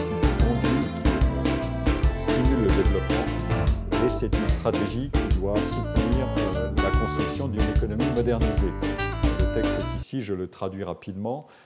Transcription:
Already playing: F3 B3 D4 F4 G4 A4
0.00 E2
0.22 B1 G3 A3 C4 D4 F4 G4, kick, snare, clap, closed hi-hat
0.39 C2 C3 F3 A3 C4 G4, kick, closed hi-hat
0.46 A4
0.63 A3 C4 F4 C5, snare, clap, closed hi-hat
0.81 E2, closed hi-hat
1.05 D2 G3 A3 A#3 C4 E4 F4 C5, kick, snare, clap, closed hi-hat
1.21 C2 C3 E3 A#3 C4 G4, kick, closed hi-hat
1.44 A#3 E4 G4 C5, snare, clap, closed hi-hat
1.62 A#1, closed hi-hat
1.86 E1 A#3 E4 G4 C5, kick, snare, clap, closed hi-hat
2.03 F1 F3 C4 E4 A4 E5, kick, closed hi-hat
2.27 A3 E4 F4 C5, snare, clap, closed hi-hat
2.45 C2, kick, closed hi-hat
2.68 A3 E4 F4 A4 C5, kick, snare, clap, closed hi-hat
2.85 C2 C4 E4 G4, kick, closed hi-hat
3.09 A3 C4 E4 F4 C5, snare, clap, closed hi-hat
3.26 A1, snare
3.39 high tom
3.50 A3 E4 F4 D5, clap, mid tom
3.59 floor tom
3.67 F1, kick, closed hi-hat
3.91 G3 A3 E4 F4 C5, snare, closed hi-hat
4.08 G1, closed hi-hat
4.33 A1 A3 E4 F4 C5, kick, snare, closed hi-hat
4.49 E2, kick, closed hi-hat
4.73 A3 E4 F4 C5, snare, closed hi-hat
4.89 D#1, closed hi-hat
5.13 E1 A3 E4 F4 G4, kick, snare, closed hi-hat
5.31 F1, kick, closed hi-hat
5.54 A3 C4 F4 C5, snare, closed hi-hat
5.71 A1 F4, closed hi-hat
5.84 D4
5.94 A#1 A3 C4 F4 C5, kick, snare, closed hi-hat
5.99 C#4
6.10 A1 A2, kick, closed hi-hat
6.35 A3 E4 G4 C#5, snare, closed hi-hat
6.52 C#2 D4, closed hi-hat
6.76 A3 E4 F#4 G4 A4, kick, snare, closed hi-hat
6.92 D2 D3, kick, closed hi-hat
7.16 A3 D4 F#4 D5, snare
7.20 closed hi-hat
7.35 F#2, closed hi-hat
7.57 A3 D4 F#4 D5, kick, snare, closed hi-hat
7.75 D2, kick, closed hi-hat
7.99 A3 D4 F#4 E5, snare, closed hi-hat
8.16 C2, closed hi-hat
8.40 A3 D4 F#4 E5, kick, snare, closed hi-hat
8.57 G1 G2, kick, closed hi-hat
8.81 A#3 D4 G4 D5, snare, closed hi-hat
8.99 A1 G4, closed hi-hat
9.13 E4
9.23 A#3 D4 G4 C5, kick, snare, closed hi-hat
9.39 G1 G2, kick, closed hi-hat
9.63 B3 F4 G4 D5, snare, closed hi-hat
9.80 B1 E4, closed hi-hat

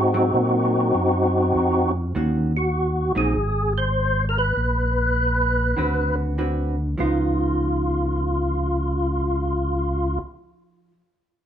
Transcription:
Already playing: G#2 C4 D#4 F#4
0.14 F#3 C4
0.34 A#2
0.95 F#2
1.55 F2
2.15 D#2 D#3 A#3 C#4 F#4
2.57 F#4
3.15 A#1 F#3 C4 D#4 G#4
3.35 G#1
3.78 C5
4.29 A#4
4.38 B4
4.57 A#1
5.77 D2 D3 C4 F#4 B4
6.38 D3 C4 F#4 B4
6.98 C#2 F3 B3 D#4 F4

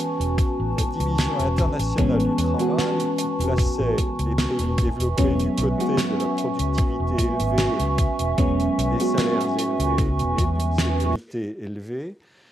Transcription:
Already playing: E3 G#3 B3 C#4 F#4 B4 G#5 A5 C#6
0.20 E1, closed hi-hat
0.38 muted fingered electric bass stroke, kick, closed hi-hat
0.60 A1
0.78 kick, closed hi-hat
1.00 C#2, closed hi-hat
1.18 snare, closed hi-hat
1.39 E1, closed hi-hat
1.58 kick, closed hi-hat
1.79 A1, closed hi-hat
1.97 A1 E3 G#3 B3 C#4, kick, closed hi-hat
2.20 closed hi-hat
2.38 E2, closed hi-hat
2.58 E3 G#3 B3 F#4, closed hi-hat
2.78 snare, closed hi-hat
3.00 closed hi-hat
3.18 closed hi-hat
3.39 E1, closed hi-hat
3.58 kick, closed hi-hat
3.79 A1
3.98 kick, closed hi-hat
4.19 C#2, closed hi-hat
4.38 snare, closed hi-hat
4.59 E1, closed hi-hat
4.78 B4 E5, kick, closed hi-hat
4.99 E1, closed hi-hat
5.17 E1 F#3 G#3 B3 C#4, kick, closed hi-hat
5.39 closed hi-hat
5.58 B1, closed hi-hat
5.78 F#3 G#3 B3 F#4, closed hi-hat
5.97 snare, closed hi-hat
6.20 closed hi-hat
6.38 closed hi-hat
6.59 C#2, closed hi-hat
6.78 muted fingered electric bass stroke, kick, closed hi-hat
7.00 E1
7.18 kick, closed hi-hat
7.40 G#1, closed hi-hat
7.58 snare, closed hi-hat
7.80 C#2, closed hi-hat
7.98 kick, closed hi-hat
8.19 E1, closed hi-hat
8.38 E1 F#3 G#3 B3 C#4, kick, closed hi-hat
8.60 closed hi-hat
8.78 B1, closed hi-hat
8.98 F#3 G#3 B3 F#4, closed hi-hat
9.18 snare, closed hi-hat
9.41 closed hi-hat
9.59 closed hi-hat
9.79 C#2, closed hi-hat
9.98 kick, closed hi-hat
10.19 E1, closed hi-hat
10.38 E2, kick, closed hi-hat
10.60 closed hi-hat
10.78 snare, closed hi-hat
11.00 closed hi-hat

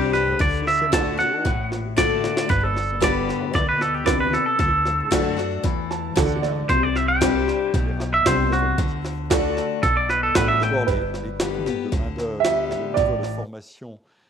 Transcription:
Already playing: C2 G2 G3 C4 D4 G4 C5
0.13 D4 G4 B4, snare
0.39 D2 D3 D5, kick, snare
0.67 E5, snare
0.92 D3 A3 D4 F#4 A4 A5, kick, snare, hi-hat pedal
1.17 D4 F#4 F#5, snare
1.45 A1 A2, kick, snare
1.72 snare
1.97 D3 A3 D4 F#4 A4 D5, kick, snare, hi-hat pedal
2.24 snare
2.37 snare
2.49 G1 G2 B4, kick, snare
2.64 A4
2.77 snare
3.00 D3 G3 B3 D4 G4 B4 D5, kick, snare, hi-hat pedal
3.29 snare
3.53 D2 B2 D5, kick, snare
3.69 B4
3.81 A4, snare
3.95 G4
4.05 C3 D4 G4 B4 D5, kick, snare, hi-hat pedal
4.20 B4
4.33 A4, snare
4.46 A4
4.59 D2 D3 A4, kick, snare
4.86 snare
5.11 F#2 D3 A3 D4 F#4 A4, kick, snare, hi-hat pedal
5.36 D4 F#4, snare
5.63 E2 E3, kick, snare
5.91 A5, snare
6.16 D2 D3 D4 F#4 A4 F#5, kick, snare, hi-hat pedal
6.42 D5, snare
6.69 C2 C3 C5, kick, snare
6.83 D5
6.96 E5, snare
7.08 G5
7.21 G3 C4 D4 G4 C5, kick, snare, hi-hat pedal
7.48 snare
7.74 B1 B2, kick, snare
8.00 snare
8.14 E5
8.26 C2 C3 D4 G4 C5, kick, snare, hi-hat pedal
8.52 F#4, snare
8.78 D2 D3, kick, snare
9.05 snare
9.30 D3 A3 D4 F#4 A4, kick, snare, hi-hat pedal
9.57 snare
9.83 B1 B2 A4, kick, snare
9.97 D5
10.09 B4, snare
10.23 A4
10.35 A1 A2 D4 F#4 A4 B4, kick, snare, hi-hat pedal
10.48 E5
10.62 G5, snare
10.87 G1 G2 B4, kick, snare
11.14 snare
11.40 D3 G3 B3 G4, snare, hi-hat pedal
11.66 B3 G4, snare
11.92 D2 D3, kick, snare
12.19 snare
12.40 E5
12.44 D3 G3 B3 G4, snare, hi-hat pedal
12.71 snare
12.94 A1 A2 D5, kick, snare
13.23 snare

